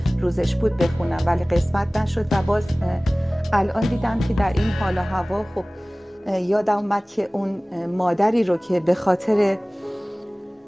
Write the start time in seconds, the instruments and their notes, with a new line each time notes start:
0.06 fingered electric bass B1, kick, closed hi-hat
0.43 fingered electric bass B1, closed hi-hat
0.81 fingered electric bass E1, snare, closed hi-hat
1.19 fingered electric bass E1, closed hi-hat
1.56 fingered electric bass E1, kick, closed hi-hat
1.94 fingered electric bass E1, closed hi-hat
2.31 fingered electric bass E1, snare, closed hi-hat
2.69 fingered electric bass E1, closed hi-hat
3.06 fingered electric bass E1, kick, closed hi-hat
3.44 closed hi-hat
3.82 fingered electric bass B1, snare, closed hi-hat
4.19 fingered electric bass B1, snare
4.38 floor tom
4.57 fingered electric bass E1, kick, crash